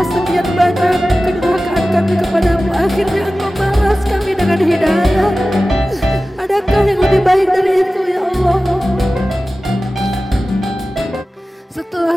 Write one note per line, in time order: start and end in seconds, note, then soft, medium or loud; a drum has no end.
0.00 0.34 A2 medium
0.00 0.41 A2 medium
0.00 0.23 F3 medium
0.00 0.23 C4 medium
0.00 0.24 D4 medium
0.00 0.12 B5 medium
0.11 0.27 A5 medium
0.11 pandeiro medium
0.11 tamborim medium
0.11 shaker medium
0.26 0.88 F3 medium
0.26 0.88 C4 medium
0.26 0.88 D4 medium
0.26 0.43 G5 medium
0.26 pandeiro medium
0.26 tamborim medium
0.26 shaker medium
0.44 0.86 G2 medium
0.44 1.07 G2 medium
0.44 0.61 F5 medium
0.44 pandeiro medium
0.44 tamborim medium
0.44 shaker medium
0.44 surdo medium
0.62 0.78 A4 medium
0.62 pandeiro soft
0.62 tamborim medium
0.62 shaker soft
0.76 0.93 C5 medium
0.76 pandeiro medium
0.76 tamborim medium
0.76 shaker medium
0.92 1.07 D2 medium
0.92 1.37 F3 medium
0.92 1.37 C4 medium
0.92 1.37 D4 medium
0.92 1.09 F5 medium
0.92 pandeiro medium
0.92 shaker medium
1.10 1.52 D2 medium
1.10 1.73 D3 medium
1.10 1.26 E5 medium
1.10 pandeiro medium
1.10 tamborim medium
1.10 shaker medium
1.10 surdo loud
1.27 1.43 G4 medium
1.27 pandeiro soft
1.27 tamborim medium
1.27 shaker soft
1.42 1.62 F3 medium
1.42 1.62 C4 medium
1.42 1.63 D4 medium
1.42 1.59 C5 medium
1.42 pandeiro medium
1.58 1.73 D2 medium
1.58 1.75 F5 medium
1.58 pandeiro medium
1.58 shaker medium
1.76 2.39 G2 medium
1.76 2.18 G2 loud
1.76 2.04 G3 medium
1.76 2.04 C4 medium
1.76 2.04 E4 medium
1.76 3.69 E5 medium
1.76 pandeiro medium
1.76 tamborim medium
1.76 shaker medium
1.76 surdo medium
1.93 pandeiro soft
1.93 shaker soft
2.08 2.39 G3 medium
2.08 2.40 C4 medium
2.08 2.40 E4 medium
2.08 pandeiro medium
2.24 2.38 G3 medium
2.24 pandeiro medium
2.24 tamborim medium
2.24 shaker medium
2.42 2.98 C2 medium
2.42 3.04 G2 medium
2.42 pandeiro medium
2.42 tamborim medium
2.42 shaker medium
2.42 surdo loud
2.58 2.86 G3 medium
2.58 2.86 C4 medium
2.58 2.86 E4 medium
2.58 pandeiro soft
2.58 shaker soft
2.74 pandeiro medium
2.74 tamborim medium
2.89 3.51 C4 medium
2.89 3.51 E4 medium
2.89 3.51 A4 medium
2.89 pandeiro medium
2.89 tamborim medium
2.89 shaker medium
3.07 3.49 F2 medium
3.07 3.70 F3 medium
3.07 pandeiro medium
3.07 tamborim medium
3.07 shaker medium
3.07 surdo medium
3.25 pandeiro soft
3.25 tamborim medium
3.25 shaker soft
3.40 pandeiro medium
3.40 tamborim medium
3.55 3.70 C2 medium
3.55 4.00 C4 medium
3.55 4.00 E4 medium
3.55 4.00 A4 medium
3.55 pandeiro medium
3.55 shaker medium
3.73 4.15 C2 medium
3.73 4.36 C3 medium
3.73 pandeiro medium
3.73 tamborim medium
3.73 shaker medium
3.73 surdo loud
3.91 pandeiro soft
3.91 tamborim medium
3.91 shaker soft
4.05 4.25 C4 medium
4.05 4.25 E4 medium
4.05 4.26 A4 medium
4.05 pandeiro medium
4.05 shaker medium
4.21 4.36 F#2 medium
4.21 pandeiro medium
4.21 shaker medium
4.39 4.81 G2 loud
4.39 5.02 G3 medium
4.39 4.67 B3 medium
4.39 4.67 D4 medium
4.39 4.67 A4 medium
4.39 pandeiro medium
4.39 tamborim medium
4.39 shaker medium
4.39 surdo medium
4.56 pandeiro soft
4.56 shaker soft
4.70 5.02 B3 medium
4.70 5.03 D4 medium
4.70 5.03 A4 medium
4.70 4.87 E5 medium
4.70 pandeiro medium
4.86 5.01 G3 medium
4.86 5.04 C#5 medium
4.86 pandeiro medium
4.86 tamborim medium
4.86 shaker medium
5.05 5.61 G2 medium
5.05 5.67 D3 medium
5.05 5.21 D5 medium
5.05 pandeiro medium
5.05 tamborim medium
5.05 shaker medium
5.05 surdo loud
5.22 5.49 B3 medium
5.22 5.50 D4 medium
5.22 5.38 G4 medium
5.22 5.50 A4 medium
5.22 pandeiro soft
5.22 shaker soft
5.36 5.53 B4 medium
5.36 pandeiro medium
5.36 tamborim medium
5.52 5.70 G3 medium
5.52 5.70 D4 medium
5.52 5.70 E4 medium
5.52 5.68 D5 medium
5.52 pandeiro medium
5.52 tamborim medium
5.52 shaker medium
5.70 5.83 C2 medium
5.70 5.81 C4 medium
5.70 5.81 D4 medium
5.70 5.81 E4 medium
5.70 5.81 D5 loud
5.70 5.80 E5 medium
5.70 5.81 G5 loud
5.70 surdo loud
6.02 6.15 C2 medium
6.02 6.13 C4 medium
6.02 6.13 D4 medium
6.02 6.13 E4 loud
6.02 6.13 D5 medium
6.02 6.13 E5 medium
6.02 6.13 G5 loud
6.02 surdo medium
6.68 6.81 C2 loud
6.68 6.79 C4 medium
6.68 6.79 D4 medium
6.68 6.79 E4 medium
6.68 6.79 D5 medium
6.68 6.79 E5 medium
6.68 6.79 G5 medium
6.68 surdo loud
7.02 7.14 C2 loud
7.02 7.13 C4 medium
7.02 7.13 D4 loud
7.02 7.13 E4 medium
7.02 7.13 D5 loud
7.02 7.13 E5 medium
7.02 7.13 G5 loud
7.02 surdo medium
8.34 8.76 C2 medium
8.34 8.97 C3 medium
8.34 pandeiro medium
8.34 shaker medium
8.34 surdo medium
8.51 pandeiro soft
8.51 tamborim medium
8.51 shaker soft
8.66 pandeiro medium
8.66 tamborim medium
8.81 8.96 C2 medium
8.81 9.10 G3 medium
8.81 9.10 B3 medium
8.81 9.11 E4 medium
8.81 pandeiro medium
8.81 shaker medium
8.81 surdo soft
8.98 9.56 C2 medium
8.98 9.62 G2 soft
8.98 9.16 B4 medium
8.98 pandeiro medium
8.98 tamborim medium
8.98 shaker medium
8.98 surdo medium
9.15 9.61 G3 medium
9.15 9.61 B3 medium
9.15 9.61 E4 medium
9.15 9.31 C5 medium
9.15 pandeiro soft
9.15 tamborim medium
9.15 shaker soft
9.15 surdo soft
9.30 9.37 E5 medium
9.30 pandeiro medium
9.30 shaker medium
9.47 pandeiro medium
9.47 shaker medium
9.63 10.22 B1 medium
9.63 10.28 B2 soft
9.63 9.93 G3 medium
9.63 9.94 D4 medium
9.63 9.94 F4 medium
9.63 9.71 F5 medium
9.63 pandeiro medium
9.63 tamborim medium
9.63 shaker medium
9.63 surdo medium
9.82 pandeiro soft
9.82 tamborim medium
9.82 shaker soft
9.96 10.42 G3 medium
9.96 10.43 D4 soft
9.96 10.43 F4 medium
9.96 10.59 G5 loud
9.96 pandeiro medium
9.96 shaker medium
10.13 pandeiro medium
10.13 tamborim medium
10.13 shaker medium
10.13 surdo soft
10.31 10.88 D2 medium
10.31 10.94 B2 soft
10.31 pandeiro medium
10.31 tamborim medium
10.31 shaker medium
10.31 surdo loud
10.48 10.92 G3 medium
10.48 10.93 D4 medium
10.48 10.93 F4 medium
10.48 pandeiro soft
10.48 shaker soft
10.62 10.94 G5 medium
10.62 pandeiro medium
10.62 tamborim medium
10.79 pandeiro soft
10.79 shaker medium
10.79 surdo soft
10.96 11.25 E2 medium
10.96 11.25 E3 medium
10.96 11.25 B3 medium
10.96 11.25 D4 medium
10.96 11.25 G#4 medium
10.96 11.01 E5 medium
10.96 pandeiro medium
10.96 shaker medium
10.96 surdo medium
11.13 11.25 C5 medium
11.13 pandeiro soft
11.13 tamborim medium
11.13 shaker soft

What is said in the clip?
sekian banyak kedurhakaan kami kepadamu, akhirnya engkau balas kami dengan hidayah. Adakah yang lebih baik dari itu ya Allah? Setelah